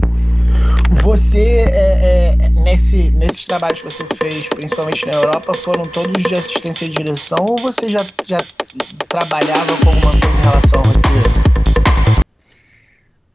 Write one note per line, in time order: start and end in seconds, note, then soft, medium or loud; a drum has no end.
0.03 1.64 A#1 medium
1.66 3.27 A#1 medium
3.29 kick loud
3.29 closed hi-hat medium
3.39 closed hi-hat medium
3.49 cross-stick soft
3.49 open hi-hat loud
3.60 closed hi-hat medium
3.70 kick loud
3.70 cross-stick medium
3.70 closed hi-hat medium
3.80 closed hi-hat medium
3.90 open hi-hat loud
4.00 cross-stick soft
4.00 closed hi-hat medium
4.11 kick loud
4.11 closed hi-hat medium
4.21 cross-stick medium
4.21 closed hi-hat medium
4.31 open hi-hat loud
4.41 closed hi-hat medium
4.51 kick loud
4.51 cross-stick soft
4.51 closed hi-hat medium
4.62 closed hi-hat medium
4.72 cross-stick medium
4.72 open hi-hat loud
4.82 closed hi-hat medium
4.92 kick loud
4.92 closed hi-hat medium
5.03 cross-stick soft
5.03 closed hi-hat medium
5.13 open hi-hat loud
5.23 cross-stick medium
5.33 kick loud
5.33 closed hi-hat medium
5.43 closed hi-hat medium
5.54 cross-stick soft
5.54 open hi-hat loud
5.64 closed hi-hat medium
5.74 kick loud
5.74 cross-stick medium
5.74 closed hi-hat medium
5.84 closed hi-hat medium
5.94 open hi-hat loud
6.05 cross-stick soft
6.05 closed hi-hat medium
6.15 kick loud
6.15 closed hi-hat medium
6.25 cross-stick medium
6.25 closed hi-hat medium
6.35 open hi-hat loud
6.45 closed hi-hat medium
6.56 kick loud
6.56 closed hi-hat medium
6.66 closed hi-hat medium
6.76 open hi-hat loud
6.86 closed hi-hat medium
6.96 kick loud
6.96 closed hi-hat medium
7.07 closed hi-hat medium
7.17 open hi-hat loud
7.27 closed hi-hat medium
7.37 kick loud
7.37 closed hi-hat medium
7.47 closed hi-hat medium
7.58 open hi-hat loud
7.68 closed hi-hat medium
7.78 kick loud
7.78 closed hi-hat medium
7.88 closed hi-hat medium
7.98 open hi-hat loud
8.09 closed hi-hat medium
8.19 kick loud
8.19 closed hi-hat medium
8.29 closed hi-hat medium
8.39 kick loud
8.39 open hi-hat loud
8.49 closed hi-hat medium
8.60 kick loud
8.60 closed hi-hat medium
8.70 closed hi-hat medium
8.80 kick loud
8.80 open hi-hat loud
8.90 closed hi-hat medium
9.00 kick loud
9.00 closed hi-hat medium
9.11 kick medium
9.11 closed hi-hat medium
9.21 kick loud
9.21 open hi-hat loud
9.31 kick medium
9.31 closed hi-hat medium
9.41 snare medium
9.55 snare medium
9.69 snare loud
9.82 kick loud
9.82 closed hi-hat medium
9.82 crash loud
9.92 9.99 A1 medium
9.92 closed hi-hat medium
10.03 10.09 A1 loud
10.03 cross-stick soft
10.03 open hi-hat loud
10.13 10.20 A1 medium
10.13 closed hi-hat medium
10.23 kick loud
10.23 cross-stick medium
10.23 clap loud
10.23 closed hi-hat medium
10.33 10.40 A1 medium
10.33 closed hi-hat medium
10.43 10.50 A2 loud
10.43 open hi-hat loud
10.54 10.60 A1 medium
10.54 cross-stick soft
10.54 closed hi-hat medium
10.64 kick loud
10.64 closed hi-hat medium
10.74 10.81 A1 medium
10.74 cross-stick medium
10.74 closed hi-hat medium
10.84 10.91 A2 loud
10.84 open hi-hat loud
10.94 11.01 A1 medium
10.94 closed hi-hat medium
11.05 kick loud
11.05 cross-stick soft
11.05 clap loud
11.05 closed hi-hat medium
11.15 11.22 A2 medium
11.15 closed hi-hat medium
11.25 11.32 A1 loud
11.25 cross-stick medium
11.25 open hi-hat loud
11.35 11.42 A1 loud
11.35 closed hi-hat medium
11.45 kick loud
11.45 closed hi-hat medium
11.56 11.62 A1 medium
11.56 cross-stick soft
11.56 closed hi-hat medium
11.66 11.73 A1 loud
11.66 open hi-hat loud
11.76 11.83 A1 medium
11.76 cross-stick medium
11.76 closed hi-hat medium
11.86 kick loud
11.86 clap loud
11.86 closed hi-hat medium
11.96 12.03 A1 medium
11.96 clap soft
11.96 closed hi-hat medium
12.07 12.13 A2 loud
12.07 cross-stick soft
12.07 open hi-hat loud
12.17 12.22 A1 medium
12.17 closed hi-hat medium